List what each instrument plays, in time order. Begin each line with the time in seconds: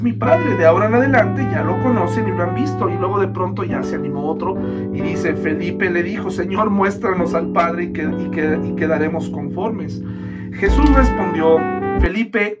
Already playing: tine electric piano A2 G3 B3 C4 D4 E4 G4
0.22 tine electric piano A2 G3 C4, flugelhorn B4
0.26 tine electric piano D4 E4 B4
0.70 flugelhorn A4
1.08 tine electric piano A2 G3 C4
1.13 tine electric piano D4 E4 G4, flugelhorn F#4
1.38 flugelhorn G4
1.52 tine electric piano A2 G3 C4
1.56 tine electric piano D4 E4 B4, flugelhorn A4
2.43 flugelhorn F#4
2.86 flugelhorn G4
3.69 tine electric piano G3 B3 D4
3.75 tine electric piano F#4 G4
3.83 tine electric piano A4
4.56 tine electric piano G3 B3
4.60 tine electric piano D4 F#4 B4
5.00 tine electric piano G3 B3 D4
5.05 tine electric piano F#4 G4
5.14 tine electric piano A4
7.17 tine electric piano F#3 B3 D4
7.23 tine electric piano E4 G4
7.31 tine electric piano G#4
8.04 tine electric piano F#3 B3 D4
8.10 tine electric piano E4 B4
8.48 tine electric piano F#3 B3 D4
8.54 tine electric piano E4 G#4
10.64 sub bass A1, tine electric piano G3 C4 D4, analog synth pad A3 C4 G4
10.68 tine electric piano E4 B4, flugelhorn A4
11.08 tine electric piano G3 C4 D4
11.14 tine electric piano E4 B4
11.37 flugelhorn G4
11.55 flugelhorn F#4
11.81 flugelhorn G4
11.95 sub bass B1, tine electric piano G3 C4 D4
11.99 tine electric piano E4 B4, flugelhorn A4